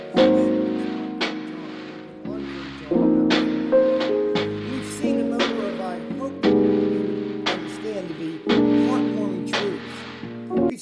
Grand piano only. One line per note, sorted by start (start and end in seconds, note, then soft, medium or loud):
0.00 0.13 F#3 soft
0.00 0.15 A#3 soft
0.00 0.16 C#4 soft
0.00 0.18 F#4 medium
0.00 0.19 A#4 medium
0.00 0.12 C#5 medium
0.00 0.18 D#5 medium
0.00 0.16 F5 soft
0.14 2.25 F#3 soft
0.14 2.26 A#3 soft
0.14 1.18 C5 medium
0.18 2.27 C4 soft
0.18 2.27 D#4 soft
0.18 2.24 F#4 soft
2.91 6.40 F3 medium
2.95 5.02 A#3 soft
2.95 6.44 C4 soft
3.02 6.43 D#4 medium
3.72 4.03 C5 medium
4.09 4.61 G#4 soft
5.03 6.42 A#3 soft
5.03 6.43 C#4 soft
6.43 8.50 G3 soft
6.43 8.45 G#3 soft
6.43 8.51 B3 soft
6.43 8.51 D#4 medium
8.46 10.54 G#3 soft
8.46 10.56 A#3 soft
8.57 10.59 D4 soft
10.50 10.70 A#2 soft
10.50 10.70 F#4 soft
10.58 10.70 C#4 soft
10.58 10.70 F4 soft